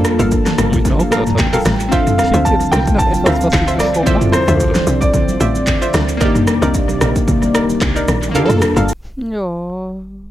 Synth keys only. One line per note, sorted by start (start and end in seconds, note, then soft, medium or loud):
0.00 1.86 A#3 medium
0.00 1.88 D4 medium
0.00 1.89 F4 medium
0.00 1.90 A4 medium
1.12 1.37 A#5 medium
1.39 1.88 G5 medium
1.88 4.01 C4 medium
1.88 4.02 D4 medium
1.94 4.03 F4 medium
1.94 4.04 A4 medium
4.03 6.15 C4 medium
4.03 6.16 E4 medium
4.08 6.17 F4 medium
4.08 6.19 A4 medium
6.17 8.29 A#3 medium
6.17 8.30 D4 medium
6.22 8.32 D#4 medium
6.22 8.33 G4 medium
8.31 8.93 A#3 medium
8.31 8.93 D4 medium
8.36 8.93 F4 medium
8.36 8.44 G4 medium
8.45 8.93 A4 medium